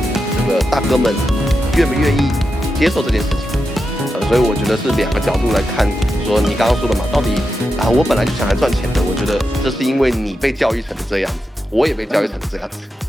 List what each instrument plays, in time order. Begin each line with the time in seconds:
Already playing: synth keys G#3 B3 D#4 F#4 G#4, string machine G#3 B3 D#4, clean electric guitar F#4
0.04 nylon-string guitar C#4, closed hi-hat
0.16 analog synth bass B1, clean electric guitar G#4, snare, clap
0.27 nylon-string guitar D#4, closed hi-hat
0.38 analog synth bass B2, synth keys G#3 B3 D#4 F#4 G#4, nylon-string guitar B3, closed hi-hat
0.50 closed hi-hat
0.61 analog synth bass C#2, string machine C#3 E4, nylon-string guitar E4, clean electric guitar G#4, kick, closed hi-hat
0.72 nylon-string guitar E4, closed hi-hat
0.83 analog synth bass C#3, synth keys G#3 B3 C#4 E4 G#4, closed hi-hat
0.95 synth keys G#3 B3 C#4 E4 G#4, nylon-string guitar D#4, closed hi-hat
1.06 clean electric guitar B4, snare, clap
1.17 analog synth bass C#2, nylon-string guitar E4, closed hi-hat
1.29 synth keys G#3 B3 C#4 E4 G#4, nylon-string guitar E4, clean electric guitar C#5, kick, open hi-hat
1.40 analog synth bass C#3, closed hi-hat
1.51 nylon-string guitar C#4, kick, closed hi-hat
1.62 analog synth bass C#2, closed hi-hat
1.73 analog synth bass C#2, synth keys G#3 B3 C#4 E4 G#4, nylon-string guitar E4, clean electric guitar F#4, kick, closed hi-hat
1.85 nylon-string guitar D#4, closed hi-hat
1.96 analog synth bass C#2, high tom
2.07 nylon-string guitar E4, mid tom
2.19 analog synth bass C#3, synth keys G#3 B3 C#4 E4 G#4, nylon-string guitar B3, clean electric guitar G#4, mid tom
2.30 floor tom
2.41 analog synth bass C#2, string machine E3 C#4 D#5, nylon-string guitar E4, kick, closed hi-hat
2.52 analog synth bass C#2, nylon-string guitar E4, closed hi-hat
2.64 synth keys C#4 D#4 E4 G#4, closed hi-hat
2.75 analog synth bass C#2, nylon-string guitar D#4, closed hi-hat
2.86 analog synth bass C#2, clean electric guitar C#5, snare
2.98 nylon-string guitar E4, closed hi-hat
3.09 analog synth bass C#2, synth keys C#4 D#4 E4 G#4, nylon-string guitar E4, kick, closed hi-hat
3.20 closed hi-hat
3.31 analog synth bass C#2, nylon-string guitar C#4, clean electric guitar C#5, kick, closed hi-hat
3.43 closed hi-hat
3.54 analog synth bass C#3, synth keys C#4 D#4 E4 G#4, nylon-string guitar E4, kick, closed hi-hat
3.65 nylon-string guitar D#4, closed hi-hat
3.76 analog synth bass C#2, clean electric guitar B4, snare
3.88 nylon-string guitar E4, closed hi-hat
3.99 analog synth bass C#3, nylon-string guitar B3, synth keys C#4 D#4 E4 G#4, closed hi-hat
4.10 closed hi-hat
4.22 analog synth bass C#2, string machine B3, nylon-string guitar E4, clean electric guitar G#4, closed hi-hat
4.33 analog synth bass C#2, nylon-string guitar E4, closed hi-hat
4.44 synth keys C#4 D#4 E4 G#4, closed hi-hat
4.56 analog synth bass C#2, nylon-string guitar D#4, closed hi-hat
4.67 analog synth bass C#2, clean electric guitar F#4, snare, clap
4.78 nylon-string guitar E4, closed hi-hat
4.89 analog synth bass C#2, synth keys C#4 D#4 E4 G#4, clean electric guitar E4, nylon-string guitar E4, closed hi-hat
5.01 closed hi-hat
5.12 analog synth bass C#2, nylon-string guitar C#4, kick, closed hi-hat
5.23 analog synth bass C#3, closed hi-hat
5.27 clean electric guitar G#4
5.34 analog synth bass C#2, synth keys C#4 D#4 E4 G#4, nylon-string guitar E4, clean electric guitar F#4, kick, closed hi-hat
5.46 nylon-string guitar D#4, closed hi-hat
5.57 analog synth bass C#2, snare, clap
5.68 nylon-string guitar E4, closed hi-hat
5.79 analog synth bass A1, nylon-string guitar B3, synth keys C#4 D#4 E4 G#4, clean electric guitar G#4, kick, closed hi-hat
5.91 closed hi-hat
6.02 analog synth bass B1, string machine G#3, nylon-string guitar D#4, kick, closed hi-hat
6.13 analog synth bass B1, nylon-string guitar D#4, closed hi-hat
6.25 synth keys B3 D#4 F#4 G#4, closed hi-hat
6.36 analog synth bass B1, nylon-string guitar C#4, closed hi-hat
6.45 analog synth bass B1, clean electric guitar C#5 D#5, snare, clap
6.59 nylon-string guitar D#4, clean electric guitar B4, closed hi-hat
6.70 analog synth bass B1, synth keys B3 D#4 F#4 G#4, nylon-string guitar D#4, clean electric guitar D#5, kick, open hi-hat
6.81 closed hi-hat
6.92 analog synth bass B1, nylon-string guitar B3, kick, closed hi-hat
7.04 closed hi-hat
7.15 analog synth bass B2, synth keys B3 D#4 F#4 G#4, nylon-string guitar D#4, kick, closed hi-hat
7.26 nylon-string guitar C#4, closed hi-hat
7.37 analog synth bass B1, snare, clap
7.49 nylon-string guitar D#4, closed hi-hat
7.60 analog synth bass B2, synth keys B3 D#4 F#4 G#4, nylon-string guitar B3, closed hi-hat
7.71 closed hi-hat
7.83 analog synth bass B1, nylon-string guitar D#4, closed hi-hat
7.94 analog synth bass B1, nylon-string guitar D#4, closed hi-hat
8.05 synth keys B3 D#4 F#4 G#4, closed hi-hat
8.16 analog synth bass B1, nylon-string guitar C#4, closed hi-hat
8.28 analog synth bass B1, snare, clap
8.39 nylon-string guitar D#4, closed hi-hat
8.50 analog synth bass B1, synth keys B3 D#4 F#4 G#4 B5, nylon-string guitar D#4, kick, open hi-hat
8.62 closed hi-hat
8.73 analog synth bass B1, nylon-string guitar B3, synth keys G#5, kick, closed hi-hat
8.84 analog synth bass B2, closed hi-hat
8.95 analog synth bass B1, synth keys B3 D#4 F#4 G#4 F#5, nylon-string guitar D#4, kick, closed hi-hat
9.07 nylon-string guitar C#4, closed hi-hat
9.18 analog synth bass B1, synth keys G#5, clap
9.29 nylon-string guitar D#4, clap
9.40 analog synth bass C#2, string machine E3 C#4 D#4, nylon-string guitar C#4, synth keys C#4 D#4 E4 G#4, clean electric guitar C#5, kick, crash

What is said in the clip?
这个大哥们。愿不愿意接受这件事情？呃，所以我觉得是两个角度来看，说你刚刚说的嘛，到底啊，我本来就想来赚钱的，我觉得这是因为你被教育成这样子，我也被教育成这样子。